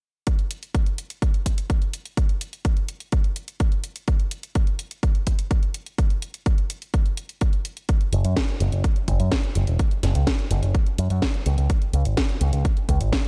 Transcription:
0.27 kick, closed hi-hat
0.39 closed hi-hat
0.51 closed hi-hat
0.63 closed hi-hat
0.75 kick, closed hi-hat
0.86 closed hi-hat
0.98 closed hi-hat
1.10 closed hi-hat
1.22 kick, closed hi-hat
1.34 closed hi-hat
1.46 kick, closed hi-hat
1.58 closed hi-hat
1.70 kick, closed hi-hat
1.82 closed hi-hat
1.93 closed hi-hat
2.05 closed hi-hat
2.17 kick, closed hi-hat
2.29 closed hi-hat
2.41 closed hi-hat
2.53 closed hi-hat
2.65 kick, closed hi-hat
2.77 closed hi-hat
2.89 closed hi-hat
3.00 closed hi-hat
3.12 kick, closed hi-hat
3.24 closed hi-hat
3.36 closed hi-hat
3.48 closed hi-hat
3.60 kick, closed hi-hat
3.72 closed hi-hat
3.84 closed hi-hat
3.96 closed hi-hat
4.08 kick, closed hi-hat
4.20 closed hi-hat
4.31 closed hi-hat
4.43 closed hi-hat
4.55 kick, closed hi-hat
4.67 closed hi-hat
4.79 closed hi-hat
4.91 closed hi-hat
5.03 kick, closed hi-hat
5.15 closed hi-hat
5.27 kick, closed hi-hat
5.39 closed hi-hat
5.51 kick, closed hi-hat
5.63 closed hi-hat
5.74 closed hi-hat
5.86 closed hi-hat
5.98 kick, closed hi-hat
6.10 closed hi-hat
6.22 closed hi-hat
6.34 closed hi-hat
6.46 kick, closed hi-hat
6.58 closed hi-hat
6.70 closed hi-hat
6.82 closed hi-hat
6.94 kick, closed hi-hat
7.06 closed hi-hat
7.17 closed hi-hat
7.29 closed hi-hat
7.41 kick, closed hi-hat
7.53 closed hi-hat
7.65 closed hi-hat
7.77 closed hi-hat
7.89 kick, closed hi-hat
8.01 closed hi-hat
8.13 F#1, closed hi-hat
8.25 F#2, closed hi-hat
8.37 kick, snare, closed hi-hat
8.49 closed hi-hat
8.60 F#1, closed hi-hat
8.72 F#1, closed hi-hat
8.84 kick, closed hi-hat
8.96 closed hi-hat
9.08 F#1, kick, closed hi-hat
9.20 F#2, closed hi-hat
9.32 kick, snare, closed hi-hat
9.44 closed hi-hat
9.55 F#1, closed hi-hat
9.67 E1, closed hi-hat
9.79 kick, closed hi-hat
9.91 closed hi-hat
10.03 F#1, snare, closed hi-hat
10.15 C#2, closed hi-hat
10.27 kick, snare, closed hi-hat
10.39 closed hi-hat
10.51 F#1, closed hi-hat
10.63 F#1, closed hi-hat
10.75 kick, closed hi-hat
10.86 closed hi-hat
10.98 F#2, closed hi-hat
11.10 F#2, closed hi-hat
11.22 kick, snare, closed hi-hat
11.34 closed hi-hat
11.46 C#2, closed hi-hat
11.58 C#2, closed hi-hat
11.70 kick, closed hi-hat
11.82 closed hi-hat
11.93 C#2, closed hi-hat
12.05 G#1, closed hi-hat
12.17 kick, snare, closed hi-hat
12.29 closed hi-hat
12.41 C#2, closed hi-hat
12.53 C#2, closed hi-hat
12.65 kick, closed hi-hat
12.77 closed hi-hat
12.89 C#2, kick, closed hi-hat
13.01 G#1, closed hi-hat
13.13 kick, snare, closed hi-hat

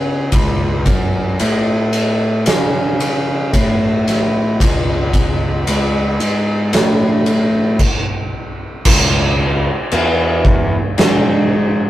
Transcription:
Already playing: C#3
0.32 C#2, kick, ride
0.86 F#2, kick, ride
1.40 A2, ride
1.93 ride
2.46 C#3, snare, ride
3.00 ride
3.53 A2, kick, ride
4.08 snare, ride
4.60 C#2, kick, ride
5.13 kick, ride
5.67 C#2, ride
6.20 G#2, ride
6.73 A2, snare, ride
7.26 ride
7.79 kick, crash
8.85 C#2, kick, crash
9.91 E2, crash
10.45 kick
10.98 G#2, snare, crash

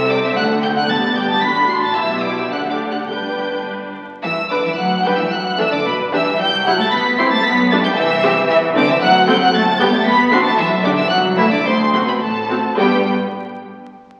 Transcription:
Already playing: C2 C3 C4 A4
0.08 D5 D6
0.23 E5 E6
0.36 D2 D3 A3 A4 F#5 F#6
0.63 G5 G6
0.75 F#5 F#6
0.89 G1 G2 B3 G4 A5 A6
1.15 G5 G6
1.29 A5 A6
1.41 A1 A2 D4 F#4 B5 B6
1.69 C6 C7
1.83 A5 A6
1.95 B1 B2 E4 G4 E5 E6
2.22 D5 D6
2.38 E5 E6
2.51 D2 D3 D4 F#5 F#6
2.70 D5 D6
2.89 F#5 F#6
3.08 G1 G2 D4 B4 G5 G6
4.23 G2 E3 E5 E6
4.50 D3 D4 B4 D5 D6
4.64 E3 E5 E6
4.76 D2 F#3 F#5 F#6
5.03 G3 D4 B4 G5 G6
5.18 E3 E5 E6
5.31 F#2 F#3 F#5 F#6
5.57 E3 D4 A4 E5 E6
5.70 D3 D5 D6
5.84 G2 B2 B4 B5
6.11 E3 D4 G4 E5 E6
6.38 C2 G3 G5 G6
6.64 F#3 E4 G4 F#5 F#6
6.78 A3 A5
6.82 A6
6.91 G1 B3 B5 B6
7.17 C4 E4 G4 C6 C7
7.30 A3 A5 A6
7.43 B1 B3 B5 B6
7.70 A3 D4 G4 A5 A6
7.82 G3 G5 G6
7.96 C2 E3 E5 E6
8.24 C4 G4
8.48 C2 E3 E5 E6
8.75 D3 C4 A4 D5 D6
8.88 E3 E5 E6
9.01 D2 F#3 F#5 F#6
9.28 G3 C4 A4 G5 G6
9.40 F#3 F#5 F#6
9.53 G1 A3 A5 A6
9.79 G3 B3 G4 G5 G6
9.93 A3 A5 A6
10.05 A1 B3 B5 B6
10.31 C4 D4 F#4 C6 C7
10.45 A3 A5 A6
10.57 B1 E3 E5 E6
10.83 D3 D4 G4 D5 D6
10.96 E3 E5 E6
11.10 C2 F#3 F#5 F#6
11.37 E3 A3 E4 E5 E6
11.50 D3 D5 D6
11.64 D2 C3 C5 C6
11.92 C3 C4 F#4 C5 C6
12.05 B2 B4 B5
12.20 A1 A2 A4 A5
12.49 C4 F#4
12.78 G2 G3 B3 G4 B4 G5

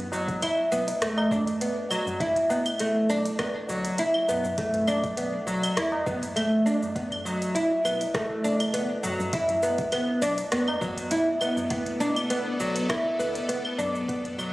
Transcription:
0.12 F#3, tabla na, cabasa
0.28 kick, closed hi-hat, cabasa
0.42 E4, closed hi-hat, cabasa, claves
0.72 B1 B3, cabasa
0.87 closed hi-hat, tabla tin, cabasa
1.01 E2 A3, cross-stick, closed hi-hat, cabasa
1.18 tabla na, claves
1.31 A1 D4, kick, tabla tin, tabla ge, cabasa
1.46 closed hi-hat, tabla na, tabla tin, cabasa
1.61 B3, closed hi-hat, cabasa
1.90 F#3, tabla tin, cabasa, claves
2.06 tabla na, tabla ge, cabasa
2.20 E4, kick, closed hi-hat, cabasa
2.36 closed hi-hat
2.50 B3, tabla na, cabasa
2.66 closed hi-hat, cabasa, claves
2.79 A3, closed hi-hat, cabasa
3.09 B1 D4, cabasa
3.25 closed hi-hat, tabla tin, cabasa
3.39 B3, kick, cross-stick, closed hi-hat, tabla na, cabasa, claves
3.69 D2 F#3, tabla tin, cabasa
3.84 closed hi-hat, tabla tin, cabasa
3.98 F#1 E4, closed hi-hat, cabasa
4.14 claves
4.28 B1 B3, tabla na, tabla ge, cabasa
4.44 tabla tin, tabla ge, cabasa
4.58 A3, kick, closed hi-hat, cabasa
4.74 closed hi-hat, tabla ge
4.87 D4, tabla na, cabasa, claves
5.04 kick, closed hi-hat, cabasa
5.17 B3, closed hi-hat, cabasa
5.47 B1 F#3, cabasa
5.63 closed hi-hat, tabla tin, cabasa, claves
5.77 E2 E4, cross-stick, closed hi-hat, cabasa
5.92 tabla na
6.06 A1 B3, kick, tabla tin, tabla ge, cabasa
6.22 closed hi-hat, tabla na, tabla tin, cabasa
6.36 A3, closed hi-hat, cabasa, claves
6.66 D4, tabla tin, cabasa
6.82 tabla na, tabla ge, cabasa
6.96 B3, kick, closed hi-hat, cabasa
7.12 closed hi-hat, tabla ge, claves
7.25 F#3, tabla na, cabasa
7.42 closed hi-hat, cabasa
7.55 E4, closed hi-hat, cabasa
7.84 B1 B3, cabasa, claves
8.01 closed hi-hat, tabla tin, cabasa
8.14 A3, kick, cross-stick, closed hi-hat, tabla na, cabasa
8.44 F#1 D4, tabla tin, cabasa
8.60 closed hi-hat, tabla tin, cabasa, claves
8.74 B3, closed hi-hat, cabasa
9.03 F#1 F#3, tabla na, tabla ge, cabasa
9.19 tabla tin, tabla ge, cabasa
9.33 B2 E4, kick, closed hi-hat, cabasa
9.49 closed hi-hat, tabla ge
9.63 B3, tabla na, cabasa
9.78 kick, closed hi-hat, cabasa
9.83 B3
9.92 B3, closed hi-hat, cabasa, claves
10.06 D5
10.22 B1 D4, cabasa
10.35 A4, closed hi-hat, tabla tin, cabasa
10.52 E2 B3, cross-stick, closed hi-hat, cabasa
10.68 tabla na, claves
10.81 A1 F#3, kick, tabla tin, tabla ge, cabasa
10.97 closed hi-hat, tabla na, tabla tin, cabasa
11.11 E4, closed hi-hat, cabasa
11.41 B3, tabla tin, cabasa, claves
11.56 tabla na, tabla ge, cabasa
11.70 B3, kick, closed hi-hat, cabasa
11.86 closed hi-hat
12.00 D4, tabla na, cabasa
12.16 closed hi-hat, cabasa, claves
12.30 B3, closed hi-hat, cabasa
12.60 B1 F#3, cabasa
12.76 closed hi-hat, tabla tin, cabasa
12.89 E4, kick, cross-stick, closed hi-hat, tabla na, cabasa, claves
13.19 D2 B3, tabla tin, cabasa
13.35 closed hi-hat, tabla tin, cabasa
13.49 F#1 B3, closed hi-hat, cabasa
13.65 claves
13.78 B1 D4, tabla na, tabla ge, cabasa
13.94 tabla tin, tabla ge, cabasa
14.08 B3, kick, closed hi-hat, cabasa
14.24 closed hi-hat, tabla ge
14.38 F#3, tabla na, cabasa, claves

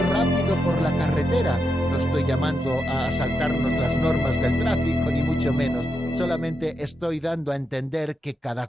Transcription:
Already playing: F1 F2 D5 F5 A5
0.52 C5
2.65 E1 E2 E5 B6 C7

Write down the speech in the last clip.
rápido por la carretera. No estoy llamando a saltarnos las normas del tráfico, ni mucho menos. Solamente estoy dando a entender que cada